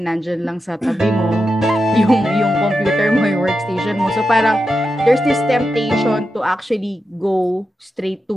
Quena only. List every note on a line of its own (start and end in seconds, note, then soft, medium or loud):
1.62 1.71 A5 medium
1.69 1.77 C6 medium
1.76 2.08 A5 loud
2.08 2.22 G5 medium
2.23 2.72 F5 medium
2.71 2.84 D5 medium
2.85 3.27 D5 medium
3.99 4.08 A#5 medium
4.07 4.54 A5 loud
4.52 4.68 G5 medium
4.68 4.86 F5 medium
4.85 4.97 A5 medium
4.98 5.15 G5 medium
5.13 5.59 F5 medium
5.89 6.17 A5 medium